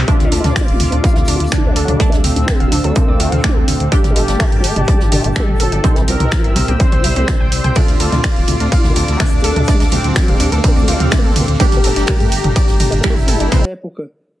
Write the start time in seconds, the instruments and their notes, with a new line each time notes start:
Already playing: ambient pad C4 G4 D5
0.08 synth stab D3 A3 D4, analog synth pad A3 F5 D6, ambient pad D4, synth arpeggio sound D4 D5, analog synth lead F4, kick, closed hi-hat, mid tom
0.20 detuned saw bass D2, snare, closed hi-hat
0.31 detuned saw bass D2, synth arpeggio sound A4 A5, closed hi-hat, open hi-hat
0.44 detuned saw bass D2, synth arpeggio sound D4 D5, snare, closed hi-hat, mid tom
0.56 ambient pad A4, synth arpeggio sound D5 D6, finger snap, kick, snare, closed hi-hat, open hi-hat
0.68 detuned saw bass D1, closed hi-hat
0.80 detuned saw bass D2, closed hi-hat, mid tom, open hi-hat
0.92 detuned saw bass D2, synth arpeggio sound D4 D5, closed hi-hat
1.04 synth arpeggio sound F5 F6, kick, closed hi-hat
1.16 detuned saw bass D2, snare, mid tom
1.28 detuned saw bass D2, synth arpeggio sound D4 D5, closed hi-hat, open hi-hat
1.32 ambient pad F5
1.40 detuned saw bass D2, closed hi-hat
1.52 synth stab D3 A3 D4, analog synth lead D4, finger snap, kick, snare, closed hi-hat, mid tom
1.64 detuned saw bass D2
1.76 detuned saw bass D2, synth arpeggio sound A4 A5, closed hi-hat, open hi-hat
1.88 detuned saw bass D2, synth arpeggio sound D4 D5, closed hi-hat, mid tom
2.00 synth stab D3 A3 D4, synth arpeggio sound D5 D6, analog synth pad E6, kick, closed hi-hat
2.12 detuned saw bass D2, synth arpeggio sound D4 D5, snare, closed hi-hat
2.24 detuned saw bass D2, analog synth lead C4, closed hi-hat, mid tom, open hi-hat
2.36 detuned saw bass D2, closed hi-hat
2.48 finger snap, kick, snare, closed hi-hat
2.60 detuned saw bass D1, synth arpeggio sound F5 F6, closed hi-hat, mid tom
2.72 detuned saw bass D2, synth arpeggio sound D4 D5, closed hi-hat, open hi-hat
2.84 detuned saw bass D2, synth arpeggio sound A4 A5, closed hi-hat
2.95 analog synth lead C4, synth arpeggio sound D4 D5, kick, closed hi-hat, mid tom
3.08 detuned saw bass D2, synth arpeggio sound D5 D6
3.19 detuned saw bass D2, synth arpeggio sound F4 F5, closed hi-hat, open hi-hat
3.32 detuned saw bass D2, synth arpeggio sound F5 F6, closed hi-hat, mid tom
3.44 synth stab D3 A3 D4, synth arpeggio sound D4 D5, finger snap, kick, snare, closed hi-hat
3.56 detuned saw bass D2, synth arpeggio sound A4 A5
3.68 detuned saw bass D2, closed hi-hat, mid tom, open hi-hat
3.80 detuned saw bass D2, closed hi-hat
3.92 synth stab G3 D4 G4, synth arpeggio sound D4 D5, analog synth lead G4, ambient pad G4, analog synth pad G5 A5, kick, closed hi-hat
4.04 detuned saw bass G1, snare, closed hi-hat, mid tom
4.16 detuned saw bass G1, synth arpeggio sound A4 A5, closed hi-hat, open hi-hat
4.28 detuned saw bass G1, synth arpeggio sound D4 D5, snare, closed hi-hat
4.40 synth arpeggio sound A#4 A#5, ambient pad D5, finger snap, kick, snare, closed hi-hat, mid tom, open hi-hat
4.52 detuned saw bass G2, closed hi-hat
4.64 detuned saw bass G1, closed hi-hat, open hi-hat
4.76 detuned saw bass G1, synth arpeggio sound D4 D5, closed hi-hat, mid tom
4.88 synth arpeggio sound D5 D6, kick, closed hi-hat
5.00 detuned saw bass G1, snare
5.12 detuned saw bass G1, synth arpeggio sound D4 D5, closed hi-hat, mid tom, open hi-hat
5.24 detuned saw bass G1, closed hi-hat
5.36 synth stab G3 D4 G4, analog synth lead A4, finger snap, kick, snare, closed hi-hat
5.48 detuned saw bass G1, mid tom
5.60 detuned saw bass G1, synth arpeggio sound A4 A5, closed hi-hat, open hi-hat
5.72 detuned saw bass G1, synth arpeggio sound D4 D5, closed hi-hat
5.84 synth stab C3 G3 C4, ambient pad C4, analog synth pad C5 E6, synth arpeggio sound C5 C6, kick, closed hi-hat, mid tom
5.96 detuned saw bass C2, synth arpeggio sound C4 C5, snare, closed hi-hat
6.08 detuned saw bass C2, analog synth lead A#4, closed hi-hat, open hi-hat
6.20 detuned saw bass C2, closed hi-hat, mid tom
6.31 ambient pad E5, finger snap, kick, snare, closed hi-hat
6.44 detuned saw bass G1, synth arpeggio sound E5 E6, closed hi-hat
6.56 detuned saw bass C2, synth arpeggio sound C4 C5, closed hi-hat, mid tom, open hi-hat
6.68 detuned saw bass C2, synth arpeggio sound G4 G5, closed hi-hat
6.79 synth arpeggio sound C4 C5, analog synth lead C5, kick, closed hi-hat
6.92 detuned saw bass C2, synth arpeggio sound C5 C6, closed hi-hat, mid tom
7.04 detuned saw bass C2, synth arpeggio sound E4 E5, closed hi-hat, open hi-hat
7.16 detuned saw bass C2, synth arpeggio sound C4 C5, closed hi-hat
7.28 synth stab C3 G3 C4, finger snap, kick, snare, closed hi-hat, mid tom
7.40 detuned saw bass C2, synth arpeggio sound G5 G6
7.52 detuned saw bass C2, closed hi-hat, open hi-hat
7.64 detuned saw bass C2, synth arpeggio sound G5 G6, closed hi-hat, mid tom
7.75 synth stab D3 A3 D4, synth arpeggio sound D4 D5, ambient pad D4, analog synth lead F4, analog synth pad A4 F5 D6, kick, closed hi-hat, mid tom, ride
7.88 detuned saw bass D2, snare, closed hi-hat
7.95 ambient pad A4
8.00 detuned saw bass D2, synth arpeggio sound A4 A5, closed hi-hat, open hi-hat
8.12 detuned saw bass D2, synth arpeggio sound D4 D5, snare, closed hi-hat, mid tom
8.23 synth arpeggio sound D5 D6, finger snap, kick, snare, closed hi-hat, open hi-hat, ride
8.36 detuned saw bass D1, ambient pad F5, closed hi-hat
8.47 detuned saw bass D2, closed hi-hat, mid tom, open hi-hat
8.60 detuned saw bass D2, synth arpeggio sound D4 D5, closed hi-hat
8.72 synth arpeggio sound F5 F6, kick, closed hi-hat, ride
8.84 detuned saw bass D2, snare, mid tom
8.96 detuned saw bass D2, synth arpeggio sound D4 D5, closed hi-hat, open hi-hat
9.08 detuned saw bass D2, closed hi-hat
9.20 synth stab D3 A3 D4, analog synth lead D4, finger snap, kick, snare, closed hi-hat, mid tom, ride
9.32 detuned saw bass D2
9.44 detuned saw bass D2, synth arpeggio sound A4 A5, closed hi-hat, open hi-hat
9.56 detuned saw bass D2, synth arpeggio sound D4 D5, closed hi-hat, mid tom
9.68 synth stab D3 A3 D4, synth arpeggio sound D5 D6, kick, closed hi-hat, ride
9.80 detuned saw bass D2, synth arpeggio sound D4 D5, snare, closed hi-hat
9.91 detuned saw bass D2, analog synth lead C4, closed hi-hat, mid tom, open hi-hat
10.04 detuned saw bass D2, closed hi-hat
10.16 finger snap, kick, snare, closed hi-hat, ride
10.28 detuned saw bass D1, synth arpeggio sound F5 F6, closed hi-hat, mid tom
10.40 detuned saw bass D2, synth arpeggio sound D4 D5, closed hi-hat, open hi-hat
10.52 detuned saw bass D2, synth arpeggio sound A4 A5, closed hi-hat
10.64 analog synth lead C4, synth arpeggio sound D4 D5, kick, closed hi-hat, mid tom, ride
10.76 detuned saw bass D2, synth arpeggio sound D5 D6
10.88 detuned saw bass D2, synth arpeggio sound F4 F5, closed hi-hat, open hi-hat
11.00 detuned saw bass D2, synth arpeggio sound F5 F6, closed hi-hat, mid tom
11.11 synth stab D3 A3 D4, synth arpeggio sound D4 D5, finger snap, kick, snare, closed hi-hat, ride
11.24 detuned saw bass D2, synth arpeggio sound A4 A5
11.36 detuned saw bass D2, closed hi-hat, mid tom, open hi-hat
11.48 detuned saw bass D2, closed hi-hat
11.60 synth stab G3 D4 G4, analog synth pad A3 G5 A#5, synth arpeggio sound D4 D5, ambient pad G4, analog synth lead G4, kick, closed hi-hat, ride
11.72 detuned saw bass G1, snare, closed hi-hat, mid tom
11.80 ambient pad D5
11.84 detuned saw bass G1, synth arpeggio sound A4 A5, closed hi-hat, open hi-hat
11.96 detuned saw bass G1, synth arpeggio sound D4 D5, snare, closed hi-hat
12.07 synth arpeggio sound A#4, finger snap, kick, snare, closed hi-hat, mid tom, open hi-hat, ride
12.20 detuned saw bass G2, closed hi-hat
12.32 detuned saw bass G1, closed hi-hat, open hi-hat
12.44 detuned saw bass G1, synth arpeggio sound D4 D5, closed hi-hat, mid tom
12.56 synth arpeggio sound D5 D6, kick, closed hi-hat, ride
12.68 detuned saw bass G1, snare
12.80 detuned saw bass G1, synth arpeggio sound D4 D5, closed hi-hat, mid tom, open hi-hat
12.92 detuned saw bass G1, closed hi-hat
13.03 synth stab G3 D4 G4, analog synth lead E4, finger snap, kick, snare, closed hi-hat, ride
13.16 detuned saw bass G1, mid tom
13.28 detuned saw bass G1, synth arpeggio sound A4 A5, closed hi-hat, open hi-hat
13.40 detuned saw bass G1, synth arpeggio sound D4 D5, closed hi-hat
13.52 synth stab C3 G3 C4, synth arpeggio sound C5 C6, analog synth pad C5 E6, kick, closed hi-hat, mid tom, ride